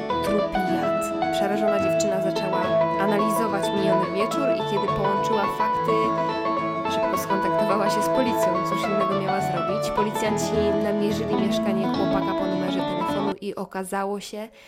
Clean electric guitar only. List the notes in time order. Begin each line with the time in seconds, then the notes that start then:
0.10 B4
0.27 D5
0.39 D5
0.55 F#5
0.83 E5
1.22 F#5
1.68 E5
2.36 A4
2.53 B4
2.61 C#5 E5
2.81 B4
3.08 A4
3.19 C#5
3.36 B4
3.63 A4
3.92 B4
4.03 C#5
4.20 C#5
4.31 E5
4.60 A4
4.77 B4
4.88 C#5
5.05 B4
5.33 A4
5.43 C#5
5.60 B4
5.88 C#5
6.18 B4
6.29 A4
6.45 C#5
6.57 C#5
6.85 A4
7.03 B4
7.14 C#5
7.30 B4
7.59 A4
7.69 C#5
7.86 B4
8.15 A4
8.43 B4
8.55 C#5
8.72 C#5
8.83 E5
9.01 C#5
9.12 D5
9.28 F#5
9.57 E5
9.69 D5
9.97 B4
10.15 A4
10.26 G#4
11.33 B3
11.39 A3
11.84 B3
11.94 C#4
12.11 C#4
12.22 E4
12.39 D4
12.68 C#4
12.79 D4
13.01 E4
13.08 D4
13.20 C#4
13.27 D4